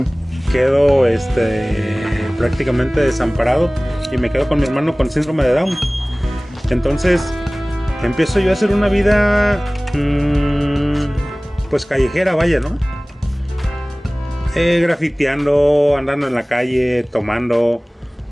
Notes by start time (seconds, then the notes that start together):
0.06 E2, kick, hi-hat pedal
0.32 E2 B2
0.47 G3 B3 E4 G4 B4, kick, closed hi-hat
0.73 E2 B2
0.88 F#2 B3, kick, cross-stick
1.14 E2 B2
1.29 G3 B3 E4 G4 B4, kick, closed hi-hat
1.55 E2 B2
1.71 G2 E4, kick
1.96 E2 B2
2.11 F#2 G3 B3 E4 G4 B4, kick, closed hi-hat
2.37 E2 B2 B3 E4 G4 B4
2.53 B1 E4, kick, cross-stick
2.79 E2 B2
2.94 A1 G3 B3 E4 G4 B4, kick, open hi-hat
3.20 E2 B2
3.35 B1 D#4, kick, hi-hat pedal
3.62 B2
3.76 G1 F#3 B3 D#4 F#4 B4, kick, closed hi-hat
4.03 B2
4.18 A1, kick, cross-stick
4.44 B2
4.59 F#3 B3 D#4 F#4 B4, kick, cross-stick, closed hi-hat
4.85 B2
5.00 kick
5.26 B2
5.41 F#3 B3 D#4 F#4 B4, kick, closed hi-hat
5.67 B2 B3 D#4 F#4 B4
5.82 B1, kick, cross-stick
6.08 B2
6.23 F#3 B3 D#4 F#4 B4, kick, open hi-hat
6.49 B2
6.64 E1 E4, kick, closed hi-hat
6.90 A3 F#4 A4, closed hi-hat
7.05 E3 B3 E4 G4 B4, kick, closed hi-hat
7.32 closed hi-hat
7.46 A1 G3 E4, kick, cross-stick, closed hi-hat
7.72 closed hi-hat
7.88 B3 C4 E4 G4 B4, kick, closed hi-hat
8.13 closed hi-hat
8.28 B1 B2 G3 B3 E4, kick, closed hi-hat
8.55 closed hi-hat
8.70 A1 B3 E4 G4 B4, kick, closed hi-hat
8.96 G1, muted clean electric guitar stroke, closed hi-hat
9.11 B1 B3, kick, cross-stick, closed hi-hat
9.37 muted clean electric guitar stroke, closed hi-hat
9.52 G1 B3 E4 G4 B4, kick, closed hi-hat
9.78 closed hi-hat
9.93 A1 A3, kick, closed hi-hat
10.20 closed hi-hat
10.35 F#1 C4 E4 A4 C5, kick, closed hi-hat
10.61 closed hi-hat
10.76 G1, kick, cross-stick, closed hi-hat
11.02 closed hi-hat
11.17 C4 E4 A4 C5, kick, closed hi-hat
11.43 closed hi-hat
11.58 kick, closed hi-hat
11.84 closed hi-hat
11.99 C4 E4 A4 C5, kick, closed hi-hat
12.25 muted clean electric guitar stroke, closed hi-hat
12.40 A1, kick, cross-stick, closed hi-hat
12.66 muted clean electric guitar stroke, closed hi-hat
12.82 C4 E4 A4 C5, kick, closed hi-hat
13.07 closed hi-hat
13.23 C2, kick, closed hi-hat
13.48 A3 F#4 A4, closed hi-hat
13.63 E3 C4 E4 G4 C5, kick, closed hi-hat
13.90 closed hi-hat
14.04 B1 G3 C4 E4, kick, cross-stick, closed hi-hat
14.31 closed hi-hat
14.46 C4 E4 G4 C5, kick, closed hi-hat
14.71 closed hi-hat